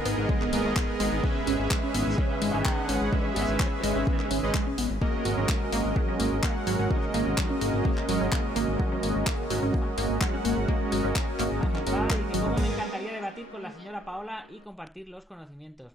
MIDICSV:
0, 0, Header, 1, 5, 480
1, 0, Start_track
1, 0, Tempo, 472441
1, 1257, Time_signature, 4, 2, 24, 8
1, 14895, End_track
2, 0, Start_track
2, 0, Title_t, "Supersaw synth"
2, 0, Program_c, 0, 81
2, 0, Note_on_c, 0, 44, 98
2, 0, Note_on_c, 0, 59, 86
2, 0, Note_on_c, 0, 68, 85
2, 0, Note_on_c, 0, 70, 87
2, 0, Note_on_c, 0, 75, 107
2, 509, Note_off_c, 0, 44, 0
2, 509, Note_off_c, 0, 59, 0
2, 509, Note_off_c, 0, 68, 0
2, 509, Note_off_c, 0, 70, 0
2, 509, Note_off_c, 0, 75, 0
2, 536, Note_on_c, 0, 59, 83
2, 536, Note_on_c, 0, 68, 83
2, 537, Note_on_c, 0, 44, 92
2, 537, Note_on_c, 0, 70, 85
2, 537, Note_on_c, 0, 75, 101
2, 749, Note_off_c, 0, 44, 0
2, 749, Note_off_c, 0, 59, 0
2, 749, Note_off_c, 0, 68, 0
2, 749, Note_off_c, 0, 70, 0
2, 749, Note_off_c, 0, 75, 0
2, 776, Note_on_c, 0, 44, 76
2, 776, Note_on_c, 0, 68, 74
2, 776, Note_on_c, 0, 70, 69
2, 777, Note_on_c, 0, 59, 74
2, 777, Note_on_c, 0, 75, 89
2, 1229, Note_off_c, 0, 44, 0
2, 1229, Note_off_c, 0, 59, 0
2, 1229, Note_off_c, 0, 68, 0
2, 1229, Note_off_c, 0, 70, 0
2, 1229, Note_off_c, 0, 75, 0
2, 1257, Note_on_c, 0, 56, 76
2, 1257, Note_on_c, 0, 61, 68
2, 1257, Note_on_c, 0, 68, 70
2, 1257, Note_on_c, 0, 71, 72
2, 1257, Note_on_c, 0, 76, 84
2, 2669, Note_off_c, 0, 56, 0
2, 2669, Note_off_c, 0, 61, 0
2, 2669, Note_off_c, 0, 68, 0
2, 2669, Note_off_c, 0, 71, 0
2, 2669, Note_off_c, 0, 76, 0
2, 2697, Note_on_c, 0, 56, 85
2, 2697, Note_on_c, 0, 61, 79
2, 2697, Note_on_c, 0, 68, 78
2, 2697, Note_on_c, 0, 71, 80
2, 2697, Note_on_c, 0, 78, 93
2, 3149, Note_off_c, 0, 56, 0
2, 3149, Note_off_c, 0, 61, 0
2, 3149, Note_off_c, 0, 68, 0
2, 3149, Note_off_c, 0, 71, 0
2, 3149, Note_off_c, 0, 78, 0
2, 3176, Note_on_c, 0, 71, 87
2, 3176, Note_on_c, 0, 76, 108
2, 3177, Note_on_c, 0, 56, 93
2, 3177, Note_on_c, 0, 61, 86
2, 3177, Note_on_c, 0, 68, 88
2, 4349, Note_off_c, 0, 56, 0
2, 4349, Note_off_c, 0, 61, 0
2, 4349, Note_off_c, 0, 68, 0
2, 4349, Note_off_c, 0, 71, 0
2, 4349, Note_off_c, 0, 76, 0
2, 4503, Note_on_c, 0, 56, 93
2, 4503, Note_on_c, 0, 61, 83
2, 4503, Note_on_c, 0, 68, 88
2, 4503, Note_on_c, 0, 71, 85
2, 4503, Note_on_c, 0, 75, 107
2, 4597, Note_off_c, 0, 56, 0
2, 4597, Note_off_c, 0, 61, 0
2, 4597, Note_off_c, 0, 68, 0
2, 4597, Note_off_c, 0, 71, 0
2, 4597, Note_off_c, 0, 75, 0
2, 5096, Note_on_c, 0, 56, 80
2, 5096, Note_on_c, 0, 61, 70
2, 5096, Note_on_c, 0, 66, 73
2, 5096, Note_on_c, 0, 70, 73
2, 5096, Note_on_c, 0, 75, 87
2, 6509, Note_off_c, 0, 56, 0
2, 6509, Note_off_c, 0, 61, 0
2, 6509, Note_off_c, 0, 66, 0
2, 6509, Note_off_c, 0, 70, 0
2, 6509, Note_off_c, 0, 75, 0
2, 6536, Note_on_c, 0, 56, 86
2, 6536, Note_on_c, 0, 61, 79
2, 6536, Note_on_c, 0, 66, 76
2, 6536, Note_on_c, 0, 70, 78
2, 6536, Note_on_c, 0, 78, 94
2, 6989, Note_off_c, 0, 56, 0
2, 6989, Note_off_c, 0, 61, 0
2, 6989, Note_off_c, 0, 66, 0
2, 6989, Note_off_c, 0, 70, 0
2, 6989, Note_off_c, 0, 78, 0
2, 7016, Note_on_c, 0, 56, 93
2, 7016, Note_on_c, 0, 61, 85
2, 7016, Note_on_c, 0, 66, 82
2, 7016, Note_on_c, 0, 70, 86
2, 7016, Note_on_c, 0, 75, 101
2, 8189, Note_off_c, 0, 56, 0
2, 8189, Note_off_c, 0, 61, 0
2, 8189, Note_off_c, 0, 66, 0
2, 8189, Note_off_c, 0, 70, 0
2, 8189, Note_off_c, 0, 75, 0
2, 8216, Note_on_c, 0, 56, 86
2, 8216, Note_on_c, 0, 61, 83
2, 8216, Note_on_c, 0, 66, 81
2, 8216, Note_on_c, 0, 70, 86
2, 8216, Note_on_c, 0, 75, 98
2, 8429, Note_off_c, 0, 56, 0
2, 8429, Note_off_c, 0, 61, 0
2, 8429, Note_off_c, 0, 66, 0
2, 8429, Note_off_c, 0, 70, 0
2, 8429, Note_off_c, 0, 75, 0
2, 8456, Note_on_c, 0, 56, 78
2, 8456, Note_on_c, 0, 61, 72
2, 8456, Note_on_c, 0, 66, 71
2, 8456, Note_on_c, 0, 70, 72
2, 8456, Note_on_c, 0, 75, 88
2, 8909, Note_off_c, 0, 56, 0
2, 8909, Note_off_c, 0, 61, 0
2, 8909, Note_off_c, 0, 66, 0
2, 8909, Note_off_c, 0, 70, 0
2, 8909, Note_off_c, 0, 75, 0
2, 8936, Note_on_c, 0, 61, 68
2, 8936, Note_on_c, 0, 70, 69
2, 8936, Note_on_c, 0, 75, 84
2, 8937, Note_on_c, 0, 56, 76
2, 8937, Note_on_c, 0, 66, 67
2, 10349, Note_off_c, 0, 56, 0
2, 10349, Note_off_c, 0, 61, 0
2, 10349, Note_off_c, 0, 66, 0
2, 10349, Note_off_c, 0, 70, 0
2, 10349, Note_off_c, 0, 75, 0
2, 10376, Note_on_c, 0, 56, 83
2, 10376, Note_on_c, 0, 61, 79
2, 10376, Note_on_c, 0, 66, 77
2, 10376, Note_on_c, 0, 70, 79
2, 10376, Note_on_c, 0, 78, 90
2, 10829, Note_off_c, 0, 56, 0
2, 10829, Note_off_c, 0, 61, 0
2, 10829, Note_off_c, 0, 66, 0
2, 10829, Note_off_c, 0, 70, 0
2, 10829, Note_off_c, 0, 78, 0
2, 10856, Note_on_c, 0, 56, 89
2, 10856, Note_on_c, 0, 61, 81
2, 10856, Note_on_c, 0, 66, 83
2, 10856, Note_on_c, 0, 70, 88
2, 10856, Note_on_c, 0, 75, 103
2, 12029, Note_off_c, 0, 56, 0
2, 12029, Note_off_c, 0, 61, 0
2, 12029, Note_off_c, 0, 66, 0
2, 12029, Note_off_c, 0, 70, 0
2, 12029, Note_off_c, 0, 75, 0
2, 12056, Note_on_c, 0, 56, 89
2, 12056, Note_on_c, 0, 61, 86
2, 12056, Note_on_c, 0, 66, 81
2, 12056, Note_on_c, 0, 70, 81
2, 12056, Note_on_c, 0, 75, 100
2, 12269, Note_off_c, 0, 56, 0
2, 12269, Note_off_c, 0, 61, 0
2, 12269, Note_off_c, 0, 66, 0
2, 12269, Note_off_c, 0, 70, 0
2, 12269, Note_off_c, 0, 75, 0
2, 12296, Note_on_c, 0, 61, 73
2, 12296, Note_on_c, 0, 66, 73
2, 12296, Note_on_c, 0, 70, 70
2, 12297, Note_on_c, 0, 56, 74
2, 12297, Note_on_c, 0, 75, 89
2, 12749, Note_off_c, 0, 56, 0
2, 12749, Note_off_c, 0, 61, 0
2, 12749, Note_off_c, 0, 66, 0
2, 12749, Note_off_c, 0, 70, 0
2, 12749, Note_off_c, 0, 75, 0
2, 12777, Note_on_c, 0, 59, 89
2, 12777, Note_on_c, 0, 68, 75
2, 12777, Note_on_c, 0, 70, 75
2, 12777, Note_on_c, 0, 75, 94
2, 12957, Note_off_c, 0, 70, 0
2, 12958, Note_off_c, 0, 59, 0
2, 12958, Note_off_c, 0, 68, 0
2, 12958, Note_off_c, 0, 75, 0
2, 14895, End_track
3, 0, Start_track
3, 0, Title_t, "Synth pluck"
3, 0, Program_c, 1, 84
3, 56, Note_on_c, 1, 59, 78
3, 86, Note_off_c, 1, 59, 0
3, 296, Note_on_c, 1, 56, 100
3, 346, Note_off_c, 1, 56, 0
3, 422, Note_on_c, 1, 59, 76
3, 467, Note_off_c, 1, 59, 0
3, 536, Note_on_c, 1, 58, 74
3, 586, Note_off_c, 1, 58, 0
3, 776, Note_on_c, 1, 59, 82
3, 806, Note_off_c, 1, 59, 0
3, 1015, Note_on_c, 1, 56, 105
3, 1065, Note_off_c, 1, 56, 0
3, 1142, Note_on_c, 1, 59, 82
3, 1187, Note_off_c, 1, 59, 0
3, 1256, Note_on_c, 1, 59, 86
3, 1306, Note_off_c, 1, 59, 0
3, 1496, Note_on_c, 1, 61, 70
3, 1526, Note_off_c, 1, 61, 0
3, 1736, Note_on_c, 1, 56, 99
3, 1786, Note_off_c, 1, 56, 0
3, 1862, Note_on_c, 1, 61, 75
3, 1907, Note_off_c, 1, 61, 0
3, 1977, Note_on_c, 1, 59, 78
3, 2026, Note_off_c, 1, 59, 0
3, 2217, Note_on_c, 1, 61, 82
3, 2246, Note_off_c, 1, 61, 0
3, 2456, Note_on_c, 1, 56, 98
3, 2506, Note_off_c, 1, 56, 0
3, 2582, Note_on_c, 1, 61, 80
3, 2627, Note_off_c, 1, 61, 0
3, 2696, Note_on_c, 1, 59, 83
3, 2746, Note_off_c, 1, 59, 0
3, 2936, Note_on_c, 1, 61, 73
3, 2966, Note_off_c, 1, 61, 0
3, 3176, Note_on_c, 1, 56, 105
3, 3226, Note_off_c, 1, 56, 0
3, 3302, Note_on_c, 1, 61, 78
3, 3347, Note_off_c, 1, 61, 0
3, 3416, Note_on_c, 1, 59, 71
3, 3466, Note_off_c, 1, 59, 0
3, 3656, Note_on_c, 1, 61, 84
3, 3686, Note_off_c, 1, 61, 0
3, 3896, Note_on_c, 1, 56, 106
3, 3946, Note_off_c, 1, 56, 0
3, 4023, Note_on_c, 1, 61, 77
3, 4067, Note_off_c, 1, 61, 0
3, 4136, Note_on_c, 1, 59, 78
3, 4186, Note_off_c, 1, 59, 0
3, 4376, Note_on_c, 1, 61, 78
3, 4406, Note_off_c, 1, 61, 0
3, 4616, Note_on_c, 1, 56, 102
3, 4666, Note_off_c, 1, 56, 0
3, 4742, Note_on_c, 1, 61, 77
3, 4787, Note_off_c, 1, 61, 0
3, 4855, Note_on_c, 1, 59, 78
3, 4905, Note_off_c, 1, 59, 0
3, 5096, Note_on_c, 1, 58, 108
3, 5126, Note_off_c, 1, 58, 0
3, 5336, Note_on_c, 1, 54, 91
3, 5386, Note_off_c, 1, 54, 0
3, 5463, Note_on_c, 1, 61, 74
3, 5507, Note_off_c, 1, 61, 0
3, 5576, Note_on_c, 1, 58, 84
3, 5626, Note_off_c, 1, 58, 0
3, 5816, Note_on_c, 1, 58, 106
3, 5846, Note_off_c, 1, 58, 0
3, 6056, Note_on_c, 1, 54, 103
3, 6106, Note_off_c, 1, 54, 0
3, 6182, Note_on_c, 1, 61, 80
3, 6227, Note_off_c, 1, 61, 0
3, 6296, Note_on_c, 1, 58, 77
3, 6346, Note_off_c, 1, 58, 0
3, 6536, Note_on_c, 1, 58, 97
3, 6566, Note_off_c, 1, 58, 0
3, 6776, Note_on_c, 1, 54, 99
3, 6826, Note_off_c, 1, 54, 0
3, 6902, Note_on_c, 1, 61, 77
3, 6947, Note_off_c, 1, 61, 0
3, 7016, Note_on_c, 1, 58, 85
3, 7066, Note_off_c, 1, 58, 0
3, 7256, Note_on_c, 1, 58, 90
3, 7286, Note_off_c, 1, 58, 0
3, 7496, Note_on_c, 1, 54, 100
3, 7546, Note_off_c, 1, 54, 0
3, 7623, Note_on_c, 1, 61, 74
3, 7667, Note_off_c, 1, 61, 0
3, 7736, Note_on_c, 1, 58, 82
3, 7786, Note_off_c, 1, 58, 0
3, 7976, Note_on_c, 1, 58, 97
3, 8006, Note_off_c, 1, 58, 0
3, 8217, Note_on_c, 1, 54, 97
3, 8266, Note_off_c, 1, 54, 0
3, 8342, Note_on_c, 1, 61, 75
3, 8387, Note_off_c, 1, 61, 0
3, 8456, Note_on_c, 1, 58, 80
3, 8506, Note_off_c, 1, 58, 0
3, 8696, Note_on_c, 1, 58, 104
3, 8726, Note_off_c, 1, 58, 0
3, 8936, Note_on_c, 1, 54, 101
3, 8986, Note_off_c, 1, 54, 0
3, 9062, Note_on_c, 1, 61, 80
3, 9107, Note_off_c, 1, 61, 0
3, 9176, Note_on_c, 1, 58, 72
3, 9226, Note_off_c, 1, 58, 0
3, 9415, Note_on_c, 1, 58, 105
3, 9446, Note_off_c, 1, 58, 0
3, 9656, Note_on_c, 1, 54, 108
3, 9706, Note_off_c, 1, 54, 0
3, 9782, Note_on_c, 1, 61, 76
3, 9827, Note_off_c, 1, 61, 0
3, 9896, Note_on_c, 1, 58, 84
3, 9946, Note_off_c, 1, 58, 0
3, 10136, Note_on_c, 1, 58, 94
3, 10166, Note_off_c, 1, 58, 0
3, 10376, Note_on_c, 1, 54, 101
3, 10426, Note_off_c, 1, 54, 0
3, 10502, Note_on_c, 1, 61, 78
3, 10547, Note_off_c, 1, 61, 0
3, 10616, Note_on_c, 1, 58, 78
3, 10666, Note_off_c, 1, 58, 0
3, 10855, Note_on_c, 1, 58, 111
3, 10886, Note_off_c, 1, 58, 0
3, 11096, Note_on_c, 1, 54, 92
3, 11146, Note_off_c, 1, 54, 0
3, 11222, Note_on_c, 1, 61, 80
3, 11267, Note_off_c, 1, 61, 0
3, 11336, Note_on_c, 1, 58, 83
3, 11386, Note_off_c, 1, 58, 0
3, 11576, Note_on_c, 1, 58, 109
3, 11606, Note_off_c, 1, 58, 0
3, 11816, Note_on_c, 1, 54, 100
3, 11866, Note_off_c, 1, 54, 0
3, 11942, Note_on_c, 1, 61, 76
3, 11987, Note_off_c, 1, 61, 0
3, 12056, Note_on_c, 1, 58, 73
3, 12106, Note_off_c, 1, 58, 0
3, 12296, Note_on_c, 1, 58, 95
3, 12326, Note_off_c, 1, 58, 0
3, 12536, Note_on_c, 1, 54, 104
3, 12586, Note_off_c, 1, 54, 0
3, 12663, Note_on_c, 1, 61, 85
3, 12707, Note_off_c, 1, 61, 0
3, 12777, Note_on_c, 1, 56, 96
3, 13000, Note_off_c, 1, 56, 0
3, 14895, End_track
4, 0, Start_track
4, 0, Title_t, "Analog synth bass"
4, 0, Program_c, 2, 38
4, 56, Note_on_c, 2, 32, 91
4, 149, Note_off_c, 2, 32, 0
4, 182, Note_on_c, 2, 32, 83
4, 266, Note_off_c, 2, 32, 0
4, 536, Note_on_c, 2, 32, 101
4, 629, Note_off_c, 2, 32, 0
4, 662, Note_on_c, 2, 32, 81
4, 746, Note_off_c, 2, 32, 0
4, 1016, Note_on_c, 2, 32, 92
4, 1109, Note_off_c, 2, 32, 0
4, 1142, Note_on_c, 2, 32, 83
4, 1226, Note_off_c, 2, 32, 0
4, 1496, Note_on_c, 2, 32, 98
4, 1589, Note_off_c, 2, 32, 0
4, 1622, Note_on_c, 2, 32, 86
4, 1706, Note_off_c, 2, 32, 0
4, 1976, Note_on_c, 2, 32, 97
4, 2069, Note_off_c, 2, 32, 0
4, 2102, Note_on_c, 2, 32, 83
4, 2186, Note_off_c, 2, 32, 0
4, 2456, Note_on_c, 2, 32, 93
4, 2549, Note_off_c, 2, 32, 0
4, 2582, Note_on_c, 2, 32, 82
4, 2666, Note_off_c, 2, 32, 0
4, 2936, Note_on_c, 2, 32, 93
4, 3029, Note_off_c, 2, 32, 0
4, 3062, Note_on_c, 2, 32, 82
4, 3146, Note_off_c, 2, 32, 0
4, 3416, Note_on_c, 2, 32, 94
4, 3509, Note_off_c, 2, 32, 0
4, 3543, Note_on_c, 2, 32, 81
4, 3627, Note_off_c, 2, 32, 0
4, 3896, Note_on_c, 2, 32, 95
4, 3989, Note_off_c, 2, 32, 0
4, 4022, Note_on_c, 2, 32, 80
4, 4106, Note_off_c, 2, 32, 0
4, 4376, Note_on_c, 2, 32, 97
4, 4469, Note_off_c, 2, 32, 0
4, 4503, Note_on_c, 2, 32, 83
4, 4587, Note_off_c, 2, 32, 0
4, 4856, Note_on_c, 2, 32, 94
4, 4949, Note_off_c, 2, 32, 0
4, 4983, Note_on_c, 2, 32, 84
4, 5067, Note_off_c, 2, 32, 0
4, 5336, Note_on_c, 2, 32, 90
4, 5429, Note_off_c, 2, 32, 0
4, 5463, Note_on_c, 2, 32, 87
4, 5547, Note_off_c, 2, 32, 0
4, 5816, Note_on_c, 2, 32, 90
4, 5909, Note_off_c, 2, 32, 0
4, 5943, Note_on_c, 2, 32, 83
4, 6027, Note_off_c, 2, 32, 0
4, 6297, Note_on_c, 2, 32, 97
4, 6390, Note_off_c, 2, 32, 0
4, 6423, Note_on_c, 2, 32, 79
4, 6507, Note_off_c, 2, 32, 0
4, 6776, Note_on_c, 2, 32, 88
4, 6869, Note_off_c, 2, 32, 0
4, 6903, Note_on_c, 2, 32, 86
4, 6987, Note_off_c, 2, 32, 0
4, 7257, Note_on_c, 2, 32, 92
4, 7350, Note_off_c, 2, 32, 0
4, 7382, Note_on_c, 2, 32, 84
4, 7466, Note_off_c, 2, 32, 0
4, 7736, Note_on_c, 2, 32, 93
4, 7829, Note_off_c, 2, 32, 0
4, 7862, Note_on_c, 2, 32, 83
4, 7946, Note_off_c, 2, 32, 0
4, 8216, Note_on_c, 2, 32, 101
4, 8309, Note_off_c, 2, 32, 0
4, 8342, Note_on_c, 2, 32, 85
4, 8426, Note_off_c, 2, 32, 0
4, 8696, Note_on_c, 2, 32, 93
4, 8789, Note_off_c, 2, 32, 0
4, 8822, Note_on_c, 2, 32, 86
4, 8906, Note_off_c, 2, 32, 0
4, 9176, Note_on_c, 2, 32, 97
4, 9269, Note_off_c, 2, 32, 0
4, 9302, Note_on_c, 2, 32, 85
4, 9386, Note_off_c, 2, 32, 0
4, 9656, Note_on_c, 2, 32, 95
4, 9749, Note_off_c, 2, 32, 0
4, 9782, Note_on_c, 2, 32, 80
4, 9866, Note_off_c, 2, 32, 0
4, 10136, Note_on_c, 2, 32, 95
4, 10229, Note_off_c, 2, 32, 0
4, 10262, Note_on_c, 2, 32, 79
4, 10346, Note_off_c, 2, 32, 0
4, 10616, Note_on_c, 2, 32, 90
4, 10709, Note_off_c, 2, 32, 0
4, 10742, Note_on_c, 2, 32, 84
4, 10826, Note_off_c, 2, 32, 0
4, 11096, Note_on_c, 2, 32, 95
4, 11189, Note_off_c, 2, 32, 0
4, 11222, Note_on_c, 2, 32, 84
4, 11306, Note_off_c, 2, 32, 0
4, 11576, Note_on_c, 2, 32, 92
4, 11669, Note_off_c, 2, 32, 0
4, 11702, Note_on_c, 2, 32, 84
4, 11787, Note_off_c, 2, 32, 0
4, 12056, Note_on_c, 2, 32, 93
4, 12149, Note_off_c, 2, 32, 0
4, 12182, Note_on_c, 2, 32, 77
4, 12266, Note_off_c, 2, 32, 0
4, 12536, Note_on_c, 2, 32, 90
4, 12629, Note_off_c, 2, 32, 0
4, 12663, Note_on_c, 2, 32, 80
4, 12747, Note_off_c, 2, 32, 0
4, 12776, Note_on_c, 2, 32, 99
4, 12999, Note_off_c, 2, 32, 0
4, 14895, End_track
5, 0, Start_track
5, 0, Title_t, "Drums"
5, 56, Note_on_c, 9, 46, 104
5, 157, Note_off_c, 9, 46, 0
5, 296, Note_on_c, 9, 36, 127
5, 397, Note_off_c, 9, 36, 0
5, 423, Note_on_c, 9, 39, 40
5, 525, Note_off_c, 9, 39, 0
5, 537, Note_on_c, 9, 46, 109
5, 638, Note_off_c, 9, 46, 0
5, 776, Note_on_c, 9, 36, 122
5, 777, Note_on_c, 9, 39, 124
5, 877, Note_off_c, 9, 36, 0
5, 879, Note_off_c, 9, 39, 0
5, 1017, Note_on_c, 9, 46, 108
5, 1118, Note_off_c, 9, 46, 0
5, 1255, Note_on_c, 9, 36, 127
5, 1357, Note_off_c, 9, 36, 0
5, 1496, Note_on_c, 9, 46, 104
5, 1598, Note_off_c, 9, 46, 0
5, 1735, Note_on_c, 9, 36, 125
5, 1737, Note_on_c, 9, 39, 125
5, 1837, Note_off_c, 9, 36, 0
5, 1838, Note_off_c, 9, 39, 0
5, 1976, Note_on_c, 9, 46, 113
5, 2077, Note_off_c, 9, 46, 0
5, 2215, Note_on_c, 9, 36, 127
5, 2317, Note_off_c, 9, 36, 0
5, 2455, Note_on_c, 9, 46, 110
5, 2557, Note_off_c, 9, 46, 0
5, 2695, Note_on_c, 9, 36, 127
5, 2696, Note_on_c, 9, 39, 121
5, 2797, Note_off_c, 9, 36, 0
5, 2798, Note_off_c, 9, 39, 0
5, 2935, Note_on_c, 9, 46, 107
5, 3037, Note_off_c, 9, 46, 0
5, 3175, Note_on_c, 9, 36, 124
5, 3277, Note_off_c, 9, 36, 0
5, 3416, Note_on_c, 9, 46, 104
5, 3517, Note_off_c, 9, 46, 0
5, 3655, Note_on_c, 9, 36, 127
5, 3656, Note_on_c, 9, 39, 116
5, 3757, Note_off_c, 9, 36, 0
5, 3758, Note_off_c, 9, 39, 0
5, 3897, Note_on_c, 9, 46, 112
5, 3998, Note_off_c, 9, 46, 0
5, 4135, Note_on_c, 9, 36, 124
5, 4237, Note_off_c, 9, 36, 0
5, 4263, Note_on_c, 9, 39, 36
5, 4365, Note_off_c, 9, 39, 0
5, 4376, Note_on_c, 9, 46, 108
5, 4478, Note_off_c, 9, 46, 0
5, 4615, Note_on_c, 9, 36, 127
5, 4617, Note_on_c, 9, 39, 122
5, 4717, Note_off_c, 9, 36, 0
5, 4719, Note_off_c, 9, 39, 0
5, 4857, Note_on_c, 9, 46, 112
5, 4958, Note_off_c, 9, 46, 0
5, 5095, Note_on_c, 9, 36, 112
5, 5197, Note_off_c, 9, 36, 0
5, 5337, Note_on_c, 9, 46, 101
5, 5438, Note_off_c, 9, 46, 0
5, 5575, Note_on_c, 9, 36, 125
5, 5577, Note_on_c, 9, 39, 112
5, 5677, Note_off_c, 9, 36, 0
5, 5679, Note_off_c, 9, 39, 0
5, 5816, Note_on_c, 9, 46, 101
5, 5918, Note_off_c, 9, 46, 0
5, 6055, Note_on_c, 9, 36, 121
5, 6157, Note_off_c, 9, 36, 0
5, 6296, Note_on_c, 9, 46, 106
5, 6398, Note_off_c, 9, 46, 0
5, 6536, Note_on_c, 9, 36, 115
5, 6537, Note_on_c, 9, 39, 117
5, 6637, Note_off_c, 9, 36, 0
5, 6638, Note_off_c, 9, 39, 0
5, 6776, Note_on_c, 9, 46, 99
5, 6878, Note_off_c, 9, 46, 0
5, 7016, Note_on_c, 9, 36, 114
5, 7117, Note_off_c, 9, 36, 0
5, 7256, Note_on_c, 9, 46, 93
5, 7358, Note_off_c, 9, 46, 0
5, 7496, Note_on_c, 9, 36, 119
5, 7497, Note_on_c, 9, 39, 115
5, 7597, Note_off_c, 9, 36, 0
5, 7598, Note_off_c, 9, 39, 0
5, 7736, Note_on_c, 9, 46, 101
5, 7837, Note_off_c, 9, 46, 0
5, 7976, Note_on_c, 9, 36, 120
5, 8077, Note_off_c, 9, 36, 0
5, 8103, Note_on_c, 9, 39, 36
5, 8205, Note_off_c, 9, 39, 0
5, 8216, Note_on_c, 9, 46, 102
5, 8318, Note_off_c, 9, 46, 0
5, 8456, Note_on_c, 9, 36, 113
5, 8457, Note_on_c, 9, 39, 115
5, 8557, Note_off_c, 9, 36, 0
5, 8558, Note_off_c, 9, 39, 0
5, 8697, Note_on_c, 9, 46, 100
5, 8798, Note_off_c, 9, 46, 0
5, 8936, Note_on_c, 9, 36, 108
5, 9037, Note_off_c, 9, 36, 0
5, 9176, Note_on_c, 9, 46, 93
5, 9278, Note_off_c, 9, 46, 0
5, 9415, Note_on_c, 9, 36, 115
5, 9417, Note_on_c, 9, 39, 118
5, 9517, Note_off_c, 9, 36, 0
5, 9519, Note_off_c, 9, 39, 0
5, 9656, Note_on_c, 9, 46, 100
5, 9758, Note_off_c, 9, 46, 0
5, 9895, Note_on_c, 9, 36, 113
5, 9997, Note_off_c, 9, 36, 0
5, 10136, Note_on_c, 9, 46, 101
5, 10238, Note_off_c, 9, 46, 0
5, 10375, Note_on_c, 9, 36, 113
5, 10377, Note_on_c, 9, 39, 118
5, 10477, Note_off_c, 9, 36, 0
5, 10478, Note_off_c, 9, 39, 0
5, 10616, Note_on_c, 9, 46, 96
5, 10718, Note_off_c, 9, 46, 0
5, 10855, Note_on_c, 9, 36, 108
5, 10957, Note_off_c, 9, 36, 0
5, 11096, Note_on_c, 9, 46, 93
5, 11198, Note_off_c, 9, 46, 0
5, 11335, Note_on_c, 9, 36, 116
5, 11337, Note_on_c, 9, 39, 118
5, 11437, Note_off_c, 9, 36, 0
5, 11438, Note_off_c, 9, 39, 0
5, 11576, Note_on_c, 9, 46, 102
5, 11577, Note_on_c, 9, 39, 37
5, 11678, Note_off_c, 9, 46, 0
5, 11679, Note_off_c, 9, 39, 0
5, 11815, Note_on_c, 9, 36, 114
5, 11917, Note_off_c, 9, 36, 0
5, 11943, Note_on_c, 9, 39, 38
5, 12045, Note_off_c, 9, 39, 0
5, 12056, Note_on_c, 9, 46, 103
5, 12157, Note_off_c, 9, 46, 0
5, 12296, Note_on_c, 9, 36, 117
5, 12297, Note_on_c, 9, 39, 117
5, 12397, Note_off_c, 9, 36, 0
5, 12398, Note_off_c, 9, 39, 0
5, 12536, Note_on_c, 9, 46, 102
5, 12638, Note_off_c, 9, 46, 0
5, 12776, Note_on_c, 9, 36, 115
5, 12776, Note_on_c, 9, 49, 85
5, 12877, Note_off_c, 9, 36, 0
5, 12878, Note_off_c, 9, 49, 0
5, 14895, End_track
0, 0, End_of_file